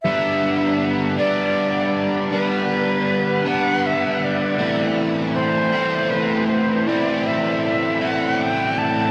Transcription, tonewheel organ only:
\new Staff \with { instrumentName = "Tonewheel organ" } { \time 6/8 \key g \mixolydian \tempo 4. = 53 << { b'2.~ | b'2. | e''2. | d''2. | } \\ { <g b d' g'>2.~ | <g b d' g'>2. | <a c' e' a'>2.~ | <a c' e' a'>2. | } >> }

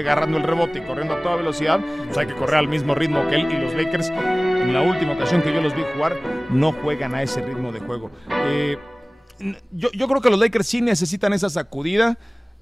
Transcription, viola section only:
\new Staff \with { instrumentName = "Viola section" } { \time 4/4 \key b \minor \tempo 4 = 116 <a' d''>8 <fis' a'>8 <d' fis'>8 <fis' a'>8 <a' d''>8 <fis' a'>8 <d' fis'>8 r8 | <g' b'>8 <e' g'>8 <b e'>8 <e' g'>8 <g' b'>8 <e' g'>8 <b e'>8 r8 | b'8 fis'8 d'8 fis'8 b'8 fis'8 d'8 r8 | b'8 fis'8 d'8 fis'8 b'8 fis'8 d'8 r8 |
<b' d''>8 r2. r8 | }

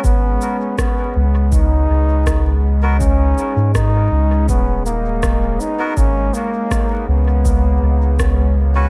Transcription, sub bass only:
\new Staff \with { instrumentName = "Sub bass" } { \clef bass \time 4/4 \key gis \minor \tempo 4 = 81 gis,,8 r4 cis,4 cis,4.~ | cis,8 r16 gis,8. cis,8 dis,,4. r8 | gis,,8 r4 cis,4 cis,4. | }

